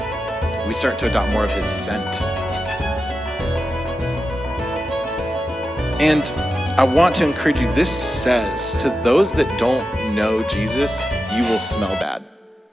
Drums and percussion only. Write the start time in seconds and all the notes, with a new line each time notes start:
0.05 bodhran
0.11 bodhran
0.28 bodhran
0.42 bodhran
0.71 bodhran
0.80 bodhran
0.88 bodhran
1.01 bodhran
1.10 bodhran
1.18 bodhran
1.24 bodhran
1.31 bodhran
1.48 bodhran
1.61 bodhran
1.91 bodhran
1.99 bodhran
2.07 bodhran
2.20 bodhran
2.28 bodhran
2.37 bodhran
2.43 bodhran
2.50 bodhran
2.66 bodhran
2.79 bodhran
3.10 bodhran
3.18 bodhran
3.26 bodhran
3.39 bodhran
3.47 bodhran
3.56 bodhran
3.62 bodhran
3.69 bodhran
3.85 bodhran
3.99 bodhran
4.15 bodhran
4.28 bodhran
4.37 bodhran
4.45 bodhran
4.51 bodhran
4.58 bodhran
4.66 bodhran
4.73 bodhran
4.81 bodhran
4.88 bodhran
5.04 bodhran
5.18 bodhran
5.47 bodhran
5.55 bodhran
5.63 bodhran
5.77 bodhran
5.85 bodhran
5.93 bodhran
6.06 bodhran
6.23 bodhran
6.36 bodhran
6.65 bodhran
6.74 bodhran
6.82 bodhran
6.95 bodhran
7.04 bodhran
7.12 bodhran
7.18 bodhran
7.25 bodhran
7.41 bodhran
7.55 bodhran
7.85 bodhran
7.93 bodhran
8.01 bodhran
8.14 bodhran
8.22 bodhran
8.30 bodhran
8.43 bodhran
8.59 bodhran
8.73 bodhran
8.89 bodhran
9.04 bodhran
9.12 bodhran
9.20 bodhran
9.27 bodhran
9.34 bodhran
9.42 bodhran
9.50 bodhran
9.57 bodhran
9.64 bodhran
9.79 bodhran
9.94 bodhran
10.22 bodhran
10.31 bodhran
10.39 bodhran
10.52 bodhran
10.60 bodhran
10.68 bodhran
10.75 bodhran
10.82 bodhran
10.98 bodhran
11.11 bodhran
11.41 bodhran
11.49 bodhran
11.57 bodhran
11.71 bodhran
11.80 bodhran
11.88 bodhran
11.94 bodhran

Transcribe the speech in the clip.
we start to adopt more of his scent. And I want to encourage you this says to those that don't know Jesus, you will smell bad.